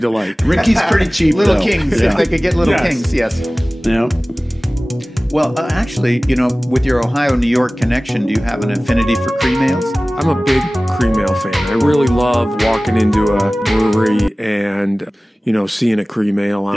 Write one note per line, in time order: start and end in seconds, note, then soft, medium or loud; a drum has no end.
0.39 0.59 E2 loud
0.39 1.16 B3 medium
0.39 1.16 E4 medium
0.39 1.15 G#4 medium
0.39 1.16 B4 medium
0.39 kick loud
0.39 closed hi-hat medium
0.52 closed hi-hat soft
0.66 0.76 E1 medium
0.66 closed hi-hat medium
0.79 closed hi-hat soft
0.92 1.02 E2 medium
0.92 kick loud
0.92 closed hi-hat medium
1.05 closed hi-hat soft
1.19 1.29 E1 medium
1.19 2.48 B3 medium
1.19 2.48 E4 medium
1.19 2.48 G#4 medium
1.19 2.48 B4 medium
1.19 closed hi-hat medium
1.32 closed hi-hat soft
1.45 1.55 E2 medium
1.45 kick loud
1.45 closed hi-hat medium
1.58 closed hi-hat soft
1.72 1.92 E1 medium
1.72 closed hi-hat medium
1.98 2.08 E2 medium
1.98 kick medium
1.98 closed hi-hat medium
2.12 closed hi-hat soft
2.25 2.45 E1 medium
2.25 closed hi-hat soft
2.38 closed hi-hat soft
2.51 2.72 E2 loud
2.51 3.28 B3 medium
2.51 3.28 E4 medium
2.51 3.28 G#4 medium
2.51 3.28 B4 medium
2.51 kick loud
2.51 closed hi-hat medium
2.65 closed hi-hat soft
2.78 2.88 E1 medium
2.78 closed hi-hat medium
2.91 closed hi-hat soft
3.04 3.15 E2 medium
3.04 kick loud
3.04 closed hi-hat medium
3.18 closed hi-hat soft
3.31 3.41 E1 medium
3.31 4.61 B3 medium
3.31 4.61 E4 medium
3.31 4.61 G#4 medium
3.31 4.61 B4 medium
3.31 closed hi-hat medium
3.44 closed hi-hat soft
3.57 3.68 E2 medium
3.57 kick loud
3.57 closed hi-hat medium
3.71 closed hi-hat soft
3.84 3.94 E1 loud
3.84 closed hi-hat medium
4.11 4.21 E2 loud
4.11 kick loud
4.11 closed hi-hat medium
4.24 closed hi-hat soft
4.37 4.58 E1 medium
4.37 closed hi-hat soft
4.50 closed hi-hat soft
4.64 4.84 B1 loud
4.64 5.40 C#4 medium
4.64 5.40 D#4 medium
4.64 5.40 F#4 medium
4.64 5.40 B4 medium
4.64 kick loud
4.64 closed hi-hat medium
4.77 closed hi-hat soft
4.90 5.00 B2 medium
4.90 closed hi-hat medium
5.03 closed hi-hat soft
5.17 5.27 B1 medium
5.17 kick loud
5.17 closed hi-hat medium
5.30 closed hi-hat soft
5.43 5.54 B2 medium
5.43 6.73 C#4 medium
5.43 6.73 D#4 medium
5.43 6.73 F#4 medium
5.43 6.73 B4 medium
5.43 closed hi-hat medium
5.56 closed hi-hat soft
5.70 5.80 B1 loud
5.70 kick loud
5.70 closed hi-hat medium
5.83 closed hi-hat soft
5.96 6.17 B2 loud
5.96 closed hi-hat medium
6.23 6.33 B1 medium
6.23 kick loud
6.23 closed hi-hat medium
6.36 closed hi-hat soft
6.49 6.70 B2 medium
6.49 closed hi-hat soft
6.63 closed hi-hat soft
6.76 6.96 B1 loud
6.76 7.53 C#4 medium
6.76 7.53 D#4 medium
6.76 7.53 F#4 medium
6.76 7.53 B4 medium
6.76 kick loud
6.76 closed hi-hat medium
6.89 closed hi-hat soft
7.03 7.13 B2 medium
7.03 closed hi-hat medium
7.16 closed hi-hat soft
7.29 7.39 B1 medium
7.29 kick loud
7.29 closed hi-hat medium
7.42 closed hi-hat soft
7.56 7.66 B2 medium
7.56 8.06 C#4 medium
7.56 8.06 D#4 medium
7.56 closed hi-hat medium
7.69 closed hi-hat soft
7.82 7.92 B1 medium
7.82 kick loud
7.82 closed hi-hat medium
7.95 closed hi-hat soft
8.09 8.19 B2 medium
8.09 8.45 C#4 medium
8.09 8.45 D#4 medium
8.09 8.45 F#4 medium
8.09 8.45 C#5 medium
8.09 closed hi-hat medium
8.35 8.46 B1 medium
8.35 kick loud
8.35 closed hi-hat medium
8.49 8.85 C#4 medium
8.49 8.85 D#4 medium
8.49 8.85 F#4 medium
8.49 8.85 G#4 loud
8.49 closed hi-hat soft
8.62 8.82 B2 medium
8.62 closed hi-hat soft
8.75 closed hi-hat soft
8.88 9.09 F#1 loud
8.88 9.43 C#5 loud
8.88 kick loud
8.88 closed hi-hat medium
9.02 closed hi-hat soft
9.15 9.25 F#2 medium
9.15 closed hi-hat medium
9.28 closed hi-hat soft
9.41 9.52 F#1 medium
9.41 9.96 A#4 loud
9.41 kick loud
9.41 clap loud
9.41 closed hi-hat medium
9.55 closed hi-hat soft
9.68 9.78 F#2 medium
9.68 10.98 A#3 medium
9.68 10.98 C#4 medium
9.68 10.98 F#4 medium
9.68 10.98 A#4 medium
9.68 closed hi-hat medium
9.82 closed hi-hat soft
9.95 10.05 F#1 loud
9.95 10.23 F#4 loud
9.95 kick loud
9.95 closed hi-hat medium
10.08 closed hi-hat soft
10.21 10.42 F#2 loud
10.21 10.76 G#4 loud
10.21 closed hi-hat medium
10.48 10.58 F#1 medium
10.48 kick loud
10.48 clap loud
10.48 closed hi-hat medium
10.61 closed hi-hat soft
10.74 10.95 F#2 medium
10.74 11.03 F#4 loud
10.74 closed hi-hat soft
10.88 closed hi-hat soft
11.01 11.21 F#1 loud
11.01 11.77 A#3 medium
11.01 11.77 C#4 medium
11.01 11.77 F#4 medium
11.01 11.77 A#4 medium
11.01 11.56 C#5 loud
11.01 kick loud
11.01 closed hi-hat medium
11.14 closed hi-hat soft
11.28 11.38 F#2 medium
11.28 closed hi-hat medium
11.41 closed hi-hat soft
11.54 11.64 F#1 medium
11.54 12.09 A#4 loud
11.54 kick loud
11.54 clap loud
11.54 closed hi-hat medium
11.67 closed hi-hat soft
11.80 11.91 F#2 medium
11.80 13.10 A#3 medium
11.80 13.10 C#4 medium
11.80 13.10 F#4 medium
11.80 closed hi-hat medium
11.94 closed hi-hat soft
12.07 12.17 F#1 medium
12.07 12.35 F#4 medium
12.07 kick loud
12.07 closed hi-hat medium
12.20 closed hi-hat soft
12.34 12.44 F#2 loud
12.34 12.88 G#4 loud
12.34 closed hi-hat medium
12.60 12.70 F#1 loud
12.60 kick medium
12.60 clap loud
12.60 closed hi-hat medium
12.73 clap soft
12.73 closed hi-hat soft
12.87 13.07 F#2 medium
12.87 13.13 F#4 medium
12.87 closed hi-hat soft
13.00 closed hi-hat soft
13.13 13.34 G#1 loud
13.13 13.90 B3 medium
13.13 13.90 D#4 medium
13.13 13.90 G#4 medium
13.13 13.90 B4 medium
13.13 13.68 B4 loud
13.13 kick loud
13.13 closed hi-hat medium
13.27 closed hi-hat soft
13.40 13.50 G#2 medium
13.40 closed hi-hat medium
13.53 closed hi-hat soft
13.66 13.77 G#1 medium
13.66 13.94 G#4 medium
13.66 kick loud
13.66 clap loud
13.66 closed hi-hat medium
13.80 closed hi-hat soft
13.93 14.03 G#2 medium
13.93 14.28 B3 medium
13.93 14.28 D#4 medium
13.93 14.28 G#4 medium
13.93 14.28 B4 medium
13.93 closed hi-hat medium
14.06 closed hi-hat soft
14.19 14.28 G#1 medium
14.19 kick loud
14.19 closed hi-hat medium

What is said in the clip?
delight. Ricky's pretty cheap. Little though. Kings, Yeah. if they could get Little Yes. Kings, yes. yeah. Well, uh, actually, you know, with your Ohio New York connection, do you have an affinity for cream ales? I'm a big cream ale fan. I really love walking into a brewery and, you know, seeing a cream ale on.